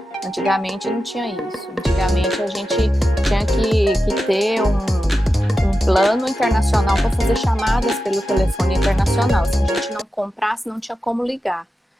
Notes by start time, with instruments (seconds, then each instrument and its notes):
Already playing: ambient pad A#5
0.14 synth pluck G5
0.22 open hi-hat
0.38 clean electric guitar C4 G4 G#4 A#4
0.45 synth pluck G#5
0.69 cross-stick, open hi-hat
0.84 clean electric guitar C4 G4 G#4 A#4
0.92 swell
1.39 cross-stick
1.54 cross-stick
1.77 cross-stick
1.85 analog synth bass F#1, clean electric guitar F4 G#4 A#4, synth pluck C#5, ambient pad G#5, kick, tambourine, crash
2.01 closed hi-hat, tambourine
2.08 analog synth bass C#2, open hi-hat, tambourine
2.24 clean electric guitar F4 G#4 A#4, synth pluck C#5, closed hi-hat, tambourine
2.32 clap, tambourine
2.47 closed hi-hat, tambourine
2.55 cross-stick, open hi-hat, tambourine
2.70 clean electric guitar F4 G#4 A#4, synth pluck C#5, closed hi-hat, tambourine
2.78 analog synth bass C#2, tambourine
2.94 tambourine
3.01 clean electric guitar F4 G#4 A#4, kick, cross-stick, open hi-hat, tambourine
3.17 analog synth bass C#2, synth pluck C#5, closed hi-hat, tambourine
3.25 analog synth bass F#1, clap, tambourine
3.40 kick, closed hi-hat, tambourine
3.48 analog synth bass G#1, clean electric guitar C4 G4 A#4, synth pluck C5, open hi-hat, tambourine
3.64 cross-stick, closed hi-hat, tambourine
3.71 kick, tambourine
3.87 synth pluck D#5, closed hi-hat, tambourine
3.94 analog synth bass D#1, open hi-hat, tambourine
4.10 clean electric guitar C4 G4 A#4, closed hi-hat, tambourine
4.18 synth pluck C5, clap, tambourine
4.33 closed hi-hat, tambourine
4.41 open hi-hat, tambourine
4.57 clean electric guitar C4 G4 A#4, closed hi-hat, tambourine
4.64 analog synth bass G#1, tambourine
4.80 tambourine
4.88 kick, cross-stick, open hi-hat, tambourine
5.03 analog synth bass G#1, closed hi-hat, tambourine
5.11 clap, tambourine
5.26 kick, closed hi-hat, tambourine
5.34 analog synth bass G#2, open hi-hat, tambourine
5.50 cross-stick, closed hi-hat, tambourine
5.57 analog synth bass F#1, synth pluck F5, kick, tambourine
5.73 closed hi-hat, tambourine
5.81 analog synth bass C#2, open hi-hat, tambourine
5.96 clean electric guitar F4 G#4 A#4, synth pluck F5, closed hi-hat, tambourine
6.04 clap, tambourine
6.20 closed hi-hat, tambourine
6.27 cross-stick, open hi-hat, tambourine
6.42 clean electric guitar F4 G#4 A#4, synth pluck F5, closed hi-hat, tambourine
6.50 analog synth bass C#2, tambourine
6.66 tambourine
6.73 clean electric guitar F4 G#4 A#4, kick, cross-stick, open hi-hat, tambourine
6.89 analog synth bass C#2, synth pluck F5, closed hi-hat, tambourine
6.97 analog synth bass F#1, clap, tambourine
7.12 kick, closed hi-hat, tambourine
7.20 analog synth bass G#1, clean electric guitar C4 G4 A#4, synth pluck F5, open hi-hat, tambourine
7.36 cross-stick, closed hi-hat, tambourine
7.43 kick, tambourine
7.59 synth pluck G5, closed hi-hat, tambourine
7.67 analog synth bass D#1, open hi-hat, tambourine
7.82 clean electric guitar C4 G4 A#4, closed hi-hat, tambourine
7.90 synth pluck G#5, clap, tambourine
8.05 closed hi-hat, tambourine
8.13 open hi-hat, tambourine
8.29 clean electric guitar C4 G4 A#4, closed hi-hat, tambourine
8.36 analog synth bass G#1, tambourine
8.52 tambourine
8.60 clean electric guitar C4 G4 C5, kick, cross-stick, open hi-hat, tambourine
8.75 analog synth bass G#1, clean electric guitar C4 G4 A#4, closed hi-hat, tambourine
8.83 clap, tambourine
8.98 kick, closed hi-hat, tambourine
9.06 analog synth bass G#2, clean electric guitar C4 G4 A#4, open hi-hat, tambourine
9.22 cross-stick, closed hi-hat, tambourine
9.29 analog synth bass F#1, synth pluck C#5, kick, tambourine
9.45 closed hi-hat, tambourine
9.53 analog synth bass C#2, open hi-hat, tambourine
9.68 clean electric guitar F4 G#4 A#4, synth pluck C#5, closed hi-hat, tambourine
9.76 clap, tambourine
9.91 closed hi-hat, tambourine